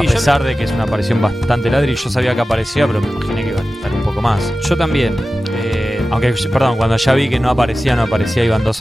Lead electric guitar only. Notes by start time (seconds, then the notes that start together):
0.00 C5
0.16 A#4
0.33 A#4
0.52 C5
0.70 C5
1.16 A#4
1.96 G4
2.23 F4
3.04 G4
3.31 A#4
3.58 F4
3.85 G4
4.32 A4
4.39 A#4
5.19 D5
5.46 A#4
7.88 C5
8.06 A#4
8.24 C5
8.42 A#4
8.59 C5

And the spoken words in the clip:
a pesar de que es una aparición bastante ladri, yo sabía que aparecía, pero me imaginé que iba a estar un poco más. Yo también. eh, Aunque, perdón, cuando ya vi que no aparecía, no aparecía, iban dos